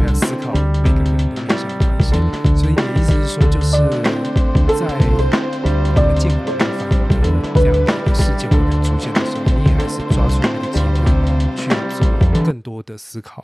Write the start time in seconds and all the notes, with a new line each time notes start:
Already playing: C2 D3 C4
0.08 closed hi-hat
0.22 C4, cross-stick, snare, closed hi-hat
0.42 closed hi-hat
0.53 D2 G3, closed hi-hat
0.74 closed hi-hat
0.84 C3, kick, closed hi-hat
1.06 closed hi-hat
1.19 closed hi-hat
1.36 snare, closed hi-hat
1.49 G3, cross-stick, snare, closed hi-hat
1.69 closed hi-hat
1.80 kick, closed hi-hat
2.00 C2, kick, closed hi-hat
2.11 E2 D3, closed hi-hat
2.33 muted fingered electric bass stroke, snare, closed hi-hat
2.44 D2, kick, closed hi-hat
2.63 closed hi-hat
2.76 G3, cross-stick, snare, closed hi-hat
2.96 kick, closed hi-hat
3.08 G3, kick, closed hi-hat
3.30 closed hi-hat
3.39 D2 D3 A3 C4 D4 F4 C5, kick, closed hi-hat
3.61 closed hi-hat
3.73 D5, closed hi-hat
3.92 snare, closed hi-hat
4.04 C4, finger snap, cross-stick, snare, closed hi-hat
4.25 closed hi-hat
4.36 kick, closed hi-hat
4.55 D2, kick, closed hi-hat
4.67 D3 A4, closed hi-hat
4.88 muted fingered electric bass stroke, closed hi-hat
5.00 C2, kick, closed hi-hat
5.19 C5, closed hi-hat
5.32 C4, finger snap, cross-stick, snare, closed hi-hat
5.53 closed hi-hat
5.63 D2 G3, closed hi-hat
5.85 closed hi-hat
5.95 C3 D5, kick, closed hi-hat
6.16 closed hi-hat
6.30 closed hi-hat
6.47 C5, snare, closed hi-hat
6.59 G3, finger snap, cross-stick, snare, closed hi-hat
6.80 closed hi-hat
6.91 kick, closed hi-hat
7.10 C2, kick, closed hi-hat
7.22 E2 D3 B3 E4 B4, closed hi-hat
7.43 muted fingered electric bass stroke, snare, closed hi-hat
7.55 D2 B4, kick, closed hi-hat
7.74 closed hi-hat
7.87 G3, finger snap, cross-stick, snare, closed hi-hat
8.07 kick, closed hi-hat
8.19 G3, kick, closed hi-hat
8.40 closed hi-hat
8.50 D2 D3 A3 C4 F4 C5, kick, closed hi-hat
8.72 closed hi-hat
8.85 closed hi-hat
9.02 snare, closed hi-hat
9.15 C4, finger snap, cross-stick, snare, closed hi-hat
9.35 closed hi-hat
9.46 kick, closed hi-hat
9.66 D2, kick, closed hi-hat
9.78 D3, closed hi-hat
9.99 muted fingered electric bass stroke, closed hi-hat
10.11 C2, kick, closed hi-hat
10.29 closed hi-hat
10.42 C4, finger snap, cross-stick, snare, closed hi-hat
10.63 closed hi-hat
10.74 D2 G3, closed hi-hat
10.96 closed hi-hat
11.05 C3, kick, closed hi-hat
11.27 closed hi-hat
11.40 closed hi-hat
11.58 snare, closed hi-hat
11.70 G3, finger snap, cross-stick, snare, closed hi-hat
11.90 closed hi-hat
12.02 kick, closed hi-hat
12.21 F2, kick, closed hi-hat
12.33 D3 E3 B3 E4 B4, closed hi-hat